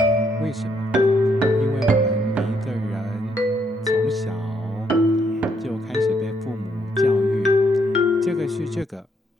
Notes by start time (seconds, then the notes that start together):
Already playing: A2
0.00 D5
0.94 G4, frame drum
1.42 A4, frame drum
1.82 D5
1.88 C5, frame drum
2.37 frame drum
3.37 B4
3.87 A4
4.90 E4, frame drum
5.43 frame drum
5.95 A2 A4
6.97 G4
7.45 G4
7.95 F4